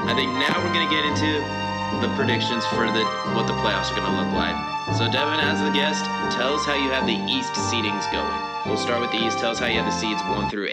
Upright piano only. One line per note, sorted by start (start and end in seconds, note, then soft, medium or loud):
0.02 0.26 G1 medium
0.02 0.26 G2 medium
0.02 0.26 D#3 medium
0.02 0.26 G3 medium
0.02 0.26 A#3 medium
0.02 0.26 F4 medium
0.56 0.80 G1 medium
0.56 0.80 G2 medium
0.56 0.80 D#3 medium
0.56 0.80 G3 medium
0.56 0.80 A#3 medium
0.56 0.80 F4 medium
0.91 0.98 E2 soft
0.97 1.05 F2 medium
1.04 1.11 F#2 medium
1.09 1.88 G1 medium
1.09 1.88 G2 medium
1.09 1.87 D#3 medium
1.09 1.88 G3 medium
1.09 1.88 C4 medium
1.13 1.89 D#4 medium
1.91 2.15 G1 medium
1.91 2.15 G2 medium
1.91 2.15 D3 medium
1.91 2.15 G3 medium
1.91 2.15 C4 medium
1.91 2.15 D#4 medium
2.18 2.41 A1 medium
2.18 2.41 A2 medium
2.18 2.41 D#3 medium
2.18 2.41 A3 medium
2.18 2.41 C4 medium
2.18 2.42 A4 medium
2.71 2.95 D#1 medium
2.71 2.95 D#2 medium
2.71 2.95 D#3 medium
2.71 2.95 A3 medium
2.71 2.95 C4 medium
2.71 2.95 A4 medium
3.25 4.03 C2 medium
3.25 4.03 C3 medium
3.25 4.02 D#3 medium
3.25 4.03 G3 medium
3.25 4.03 C4 medium
3.29 4.04 G4 medium
4.08 4.30 G1 medium
4.08 4.30 G2 medium
4.08 4.30 D#3 medium
4.08 4.30 G3 medium
4.08 4.30 C4 medium
4.08 4.30 G4 medium
4.34 4.57 D2 medium
4.34 4.57 D3 medium
4.34 4.57 F#3 medium
4.34 4.57 A3 medium
4.34 4.57 F#4 medium
4.87 5.10 A1 medium
4.87 5.10 A2 medium
4.87 5.10 D3 medium
4.87 5.10 F#3 medium
4.87 5.10 A3 medium
4.87 5.10 F#4 medium
5.39 6.18 G1 medium
5.39 6.18 G2 medium
5.39 6.17 D3 medium
5.39 6.18 G3 medium
5.39 6.18 A#3 medium
5.39 6.19 G4 medium
6.21 6.99 D2 medium
6.21 6.99 D3 medium
6.21 6.99 G3 medium
6.21 7.00 A#3 medium
6.21 7.00 G4 medium
7.01 7.25 G1 medium
7.01 7.25 G2 medium
7.01 7.25 D3 medium
7.01 7.25 G3 medium
7.01 7.25 A#3 medium
7.01 7.25 G4 medium
7.56 7.80 G1 medium
7.56 7.80 G2 medium
7.56 7.80 D3 medium
7.56 7.80 G3 medium
7.56 7.80 A#3 medium
7.56 7.80 G4 medium
8.11 8.35 D2 medium
8.11 8.34 D3 soft
8.11 8.34 G3 soft
8.11 8.34 A#3 soft
8.11 8.35 G4 soft
8.65 8.88 G1 medium
8.65 8.88 G2 medium
8.65 8.88 E3 medium
8.65 8.88 G3 medium
8.65 8.88 C4 medium
8.65 8.88 G4 medium
9.19 9.42 G1 soft
9.19 9.42 G2 medium
9.19 9.42 E3 soft
9.19 9.42 G3 soft
9.19 9.42 C4 soft
9.19 9.42 G4 soft
9.53 9.60 D2 soft
9.60 9.67 D#2 medium
9.67 9.73 E2 medium
9.73 9.96 F2 medium
9.73 9.96 F3 medium
9.73 9.96 A3 medium
9.73 9.96 C4 medium
9.73 9.96 A4 medium
10.27 10.50 C2 medium
10.27 10.50 C3 medium
10.27 10.50 F3 soft
10.27 10.50 A3 soft
10.27 10.50 C4 soft
10.27 10.50 A4 soft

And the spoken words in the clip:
I think now we're going to get into the predictions for the what the playoffs are going to look like. So, Devin, as the guest, tell us how you have the East seedings going. We'll start with the East. Tell us how you have the seeds one through